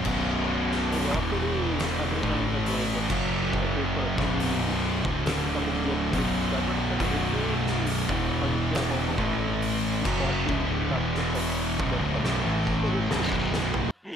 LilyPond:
<<
  \new Staff \with { instrumentName = "Distorted electric guitar" } { \clef bass \time 4/4 \key b \minor \tempo 4 = 69 <b,, fis, b,>4~ <b,, fis, b,>16 <e, b, e>4~ <e, b, e>16 <a, e a>4 <fis, cis fis>8~ | <fis, cis fis>8. <b,, fis, b,>4 <d, a, d>4~ <d, a, d>16 <b,, fis, b,>4 | <b,, fis, b,>4~ <b,, fis, b,>16 <e, b, e>4~ <e, b, e>16 <a, e a>4 <fis, cis fis>8 | <d, a, d>8 <e, b, e>4 <b,, fis,>16 <d, a,>16 <b,, fis,>16 <a, e a>8. <b,, fis, b,>4 | }
  \new Staff \with { instrumentName = "Distorted electric guitar" } { \clef bass \time 4/4 \key b \minor <b,, fis, b,>4~ <b,, fis, b,>16 <e, b, e>4~ <e, b, e>16 <a, e a>4 <fis, cis fis>8~ | <fis, cis fis>8. <b,, fis, b,>4 <d, a, d>4~ <d, a, d>16 <b,, fis, b,>4 | <b,, fis, b,>4~ <b,, fis, b,>16 <e, b, e>4~ <e, b, e>16 <a, e a>4 <fis, cis fis>8 | <d, a, d>8 <e, b, e>4 <b,, fis,>16 <d, a,>16 <b,, fis,>16 <a, e a>8. <b,, fis, b,>4 | }
  \new Staff \with { instrumentName = "Distorted electric guitar" } { \clef bass \time 4/4 \key b \minor <b,, fis, b,>4~ <b,, fis, b,>16 <e, b, e>4~ <e, b, e>16 <a, e a>4 <fis, cis fis>8~ | <fis, cis fis>8. <b,, fis, b,>4 <d, a, d>4~ <d, a, d>16 <b,, fis, b,>4 | <b,, fis, b,>4~ <b,, fis, b,>16 <e, b, e>4~ <e, b, e>16 <a, e a>4 <fis, cis fis>8 | <d, a, d>8 <e, b, e>4 <b,, fis,>16 <d, a,>16 <b,, fis,>16 <a, e a>8. <b,, fis, b,>4 | }
  \new Staff \with { instrumentName = "Fingered electric bass" } { \clef bass \time 4/4 \key b \minor b,,,4~ b,,,16 e,,4~ e,,16 a,,4 fis,,8~ | fis,,8. b,,,4 d,,4~ d,,16 b,,,4 | b,,,4~ b,,,16 e,,4~ e,,16 a,,4 fis,,8 | d,,8 e,,4 b,,,16 d,,16 b,,,16 a,,8. b,,,4 | }
  \new DrumStaff \with { instrumentName = "Drums" } \drummode { \time 4/4 <cymc bd>8. sn16 hho16 bd8. <hho sn>8 bd8 hho8 <cymc bd>8 | bd8. <bd sn>16 hho8. bd16 <hho sn>4 <hho bd>4 | <hho bd>8. sn16 hho16 bd8. <hho sn>8 bd8 hho8 <cymc bd>8 | bd8. sn16 hho8 bd8 sn8 bd8 sn16 bd16 sn16 tomfh16 | }
>>